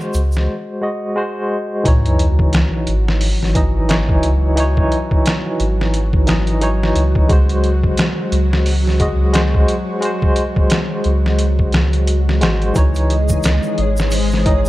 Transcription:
Already playing: G#3 F#4 C5 D#5
0.00 shaker
0.13 C#2, closed hi-hat, shaker
0.32 shaker
0.37 snare
0.81 G#3 F#4 D#5
1.16 G#3 F#4 C5
1.84 C#2 E3 F#3 D#4 F#4, kick, closed hi-hat, sub drop
1.88 C#5
2.06 closed hi-hat
2.19 closed hi-hat
2.39 kick
2.53 snare, closed hi-hat
2.87 G#1, closed hi-hat
3.08 snare
3.21 open hi-hat
3.43 snare
3.55 E3 D#4 D#5, kick, closed hi-hat
3.89 E3 D#4 C#5, snare, closed hi-hat
4.09 kick
4.23 C#2, closed hi-hat
4.56 E3 D#4, closed hi-hat
4.60 C#5
4.77 kick
4.92 closed hi-hat
5.11 kick
5.26 snare, closed hi-hat
5.60 G#1, closed hi-hat
5.81 snare
5.94 closed hi-hat
6.13 kick
6.26 E3 D#4 D#5, snare, closed hi-hat
6.47 closed hi-hat
6.61 E3 D#4 C#5, closed hi-hat
6.83 snare
6.95 C#2, closed hi-hat
7.15 kick
7.29 G#3 F#4, kick, closed hi-hat
7.33 C5
7.49 closed hi-hat
7.64 closed hi-hat
7.84 kick
7.97 snare, closed hi-hat
8.32 C#2, closed hi-hat
8.53 snare
8.66 open hi-hat
8.87 snare
9.00 G#3 F#4 D#5, kick, closed hi-hat
9.33 G#3 F#4 C5, snare, closed hi-hat
9.54 kick
9.68 closed hi-hat
10.01 G#3 F#4, closed hi-hat
10.05 C5
10.22 kick
10.36 closed hi-hat
10.56 kick
10.70 snare, closed hi-hat
11.04 C#2, closed hi-hat
11.26 snare
11.39 closed hi-hat
11.59 kick
11.72 snare, closed hi-hat
11.93 closed hi-hat
12.07 closed hi-hat
12.29 snare
12.41 G#1 G#3 F#4 C5, snare, closed hi-hat
12.62 closed hi-hat
12.74 C#2 E3 G#3 D#4 G#4, kick, closed hi-hat, shaker
12.78 C#5
12.95 closed hi-hat, shaker
13.10 D#5, closed hi-hat
13.29 kick, shaker
13.43 snare, closed hi-hat, shaker
13.63 shaker
13.78 G#1 C#5, closed hi-hat
13.97 snare, shaker
14.11 C5, open hi-hat, shaker
14.31 snare, shaker
14.45 E3 D#4 C#5 D#5, kick, closed hi-hat
14.65 shaker

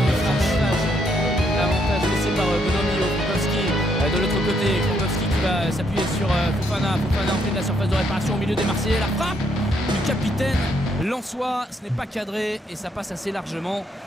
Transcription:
0.06 G#1 G#2 D#3 G#3 B4 D#5, kick, crash
0.40 G#1 C#5 E5, kick, crash
0.56 kick
0.72 G#1 B4 E5, snare, crash
1.05 G#1 D#5 F#5, crash
1.37 G#1 G#2 D#3 G#3 D#5 G#5, kick, crash
1.71 F#5 A5, kick, crash
1.87 kick
2.03 G#1 G#4 B4, snare, crash
2.35 G#1 G#2 D#3 G#3 G#4 C#5, crash
2.68 G#1 G#2 D#3 G#3, kick, snare
3.01 G#1, snare
3.18 B4 D#5
3.34 G#1 G#4 C#5, high tom
3.66 G#1 G#4 B4, high tom
3.99 G#1 G#2 D#3 G#3, kick, mid tom
4.16 mid tom
4.32 mid tom
4.49 mid tom
4.65 G#1, mid tom
4.83 floor tom
4.97 G#1 G#2 D#3 G#3, floor tom
5.16 floor tom
5.31 C#1 C#2 G#2, kick, crash
5.47 C#1 C#2 G#2
5.62 C#1 C#2 G#2
5.95 C#1 C#2 G#2, snare, crash
6.12 C#1 C#2 G#2
6.29 D1 D2 A2, kick
6.44 C#1 C#2 G#2
6.62 crash
6.77 C#1 C#2 G#2
6.92 C#1 C#2 G#2
7.10 E1 E2 B2, kick
7.25 C#1, snare, crash
7.29 C#2 G#2
7.41 C#1 C#2 G#2
7.58 C#1 C#2 G#2
7.92 C#1 C#2 G#2, kick, crash
8.08 C#1 C#2 G#2
8.25 C#1 C#2 G#2
8.56 C#1 C#2 G#2, snare, crash
8.73 C#1 C#2 G#2
8.90 D1 D2 A2, kick
9.05 C#1 C#2 G#2
9.23 crash
9.38 C#1 C#2 G#2
9.55 C#1 C#2 G#2
9.71 E1 E2 B2, kick
9.88 C#1 C#2 G#2, snare, crash
10.04 C#1 C#2 G#2
10.20 C#1 C#2 G#2
10.53 F#1 F#2 C#3, kick, crash
10.70 F#1 F#2 C#3
10.86 F#1 F#2 C#3

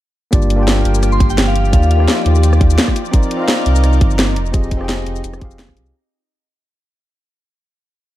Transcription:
0.31 G1 F3 A#3 D4 F4 G4 D5, kick, closed hi-hat, shaker
0.42 shaker
0.50 closed hi-hat
0.56 A#3 D4 F4
0.61 G4 G5
0.68 snare, closed hi-hat, shaker
0.85 G1, closed hi-hat
0.95 shaker
1.03 cross-stick, closed hi-hat, shaker
1.12 C6, shaker
1.20 kick, closed hi-hat
1.30 G5, shaker
1.38 G1, snare, closed hi-hat, shaker
1.47 F5
1.56 closed hi-hat
1.65 shaker
1.71 D#2 A#3 D#4 F4 G4 D5 F5, kick, closed hi-hat, shaker
1.83 shaker
1.91 F5, closed hi-hat
1.97 A#3 D#4 F4, cross-stick
2.02 G4 F5
2.08 snare, closed hi-hat, shaker
2.26 D#2, closed hi-hat
2.35 shaker
2.43 closed hi-hat, shaker
2.53 cross-stick, shaker
2.61 kick, closed hi-hat
2.70 shaker
2.78 snare, closed hi-hat, shaker
2.88 kick, cross-stick
2.96 D#4 A#4 D5, closed hi-hat, shaker
3.05 shaker
3.11 C4 D#4 F4 A#4 D5, kick, closed hi-hat, shaker
3.23 shaker
3.31 closed hi-hat
3.37 C4 D#4 F4
3.42 A#4 F5
3.48 snare, closed hi-hat, shaker
3.66 C2, closed hi-hat
3.76 shaker
3.84 cross-stick, closed hi-hat, shaker
3.93 shaker
4.01 G1, kick, closed hi-hat
4.11 shaker
4.19 snare, closed hi-hat, shaker
4.36 F1 D#4, closed hi-hat
4.46 shaker
4.52 C4 F4 G4 G#4 D#5, kick, closed hi-hat, shaker
4.63 shaker
4.71 kick, closed hi-hat
4.77 C4 F4 G4, cross-stick
4.83 G#4 G5
4.89 snare, closed hi-hat, shaker
5.06 F1, closed hi-hat
5.16 shaker
5.24 F1, closed hi-hat, shaker
5.33 cross-stick, shaker
5.38 C4 F4 G4, kick, closed hi-hat
5.43 G#4 F5
5.51 shaker
5.59 snare, closed hi-hat, shaker
5.68 kick, cross-stick
5.77 C2, closed hi-hat, shaker
5.86 shaker

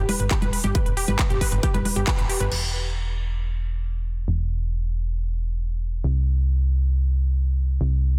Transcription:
0.09 B4, open hi-hat, high conga
0.20 G1 B4, closed hi-hat
0.31 G4, kick, clap, closed hi-hat
0.42 G1 B4, closed hi-hat, high conga
0.53 B4, open hi-hat
0.64 G1 G4, closed hi-hat, high conga
0.75 B4, kick, closed hi-hat
0.86 G1 B4, closed hi-hat
0.97 G4, open hi-hat
1.08 G1 B4, closed hi-hat, high conga
1.19 B4, kick, clap, closed hi-hat
1.30 G1 G4, closed hi-hat
1.41 B4, kick, open hi-hat
1.52 G1 B4, closed hi-hat
1.63 G4, kick, closed hi-hat
1.74 G1 B4, closed hi-hat, high conga
1.85 B4, open hi-hat, high conga
1.96 G1 G4, closed hi-hat
2.07 B4, kick, clap, closed hi-hat
2.18 G1 B4, closed hi-hat
2.29 G4, open hi-hat
2.40 G1 B4, closed hi-hat
2.52 E1, crash
4.28 E1
6.04 C2
7.81 C2

